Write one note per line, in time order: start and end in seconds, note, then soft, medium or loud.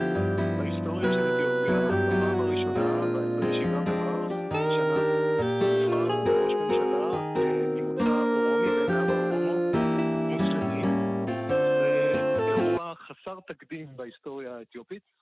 0.00 0.13 D3 medium
0.00 0.33 F3 medium
0.00 0.34 B3 medium
0.00 0.34 E4 medium
0.00 0.57 G4 medium
0.15 1.00 G2 medium
0.37 0.99 F3 medium
0.37 0.99 B3 medium
0.37 0.99 E4 medium
1.02 1.87 C3 medium
1.02 1.64 F#3 medium
1.02 1.64 B3 medium
1.02 1.65 E4 medium
1.02 1.91 B4 loud
1.67 2.08 F#3 medium
1.67 2.08 B3 medium
1.67 2.08 E4 medium
1.90 2.75 G2 medium
1.90 2.36 G4 loud
2.11 2.73 F#3 medium
2.11 2.73 B3 medium
2.11 2.73 E4 medium
2.35 2.80 F#4 medium
2.75 3.61 A#2 medium
2.75 3.38 G#3 medium
2.75 3.38 C4 medium
2.75 3.38 D4 medium
2.75 3.00 F4 medium
3.02 3.84 F4 medium
3.42 3.82 G#3 medium
3.42 3.82 C4 medium
3.42 3.82 D4 medium
3.64 4.49 F3 medium
3.86 4.26 G#3 medium
3.86 4.26 C4 medium
3.86 4.27 D4 medium
4.30 4.95 D4 medium
4.30 4.95 G4 medium
4.51 5.36 D#3 medium
4.51 5.44 A#4 loud
4.96 5.39 D4 medium
4.96 5.39 G4 medium
5.38 6.24 A#2 medium
5.42 5.89 G4 loud
5.61 6.23 A3 medium
5.61 6.23 D4 medium
5.61 6.23 G4 medium
5.88 6.07 F4 medium
6.09 7.77 G#4 medium
6.25 7.11 G#3 medium
6.25 6.54 C4 medium
6.25 6.54 F#4 medium
6.25 6.54 A#4 medium
6.69 7.13 C4 medium
6.69 7.13 F#4 medium
6.69 7.13 A#4 medium
7.12 7.98 D#3 medium
7.35 7.97 C4 medium
7.35 7.97 F#4 medium
7.35 7.97 A#4 medium
7.97 8.85 A#3 medium
7.97 8.62 D4 medium
7.97 8.04 C5 medium
7.97 8.62 C5 medium
8.02 8.89 A#4 loud
8.65 9.05 D4 medium
8.65 9.06 A4 medium
8.65 9.06 C5 medium
8.87 9.72 F3 medium
8.87 9.33 G4 loud
9.08 9.70 D4 medium
9.08 9.71 A4 medium
9.08 9.71 C5 medium
9.31 9.78 F4 medium
9.73 10.59 E3 medium
9.73 10.36 A#3 medium
9.73 10.36 D4 medium
9.73 9.97 E4 medium
9.73 10.36 G4 medium
9.99 10.80 E4 medium
10.39 10.79 G3 medium
10.39 10.80 A#3 medium
10.39 10.80 C#4 medium
10.61 11.46 A2 medium
10.82 11.23 G3 medium
10.82 11.23 A#3 medium
10.82 11.23 C#4 medium
11.27 12.10 A3 medium
11.27 12.10 C4 medium
11.27 12.11 F4 medium
11.49 12.33 D3 medium
11.49 12.40 C5 loud
12.13 12.53 A3 medium
12.13 12.53 C4 medium
12.13 12.54 F4 medium
12.35 12.78 A2 medium
12.39 12.62 A4 loud
12.56 12.78 A3 medium
12.56 12.78 C4 medium
12.56 12.78 F4 medium
12.56 12.78 F4 loud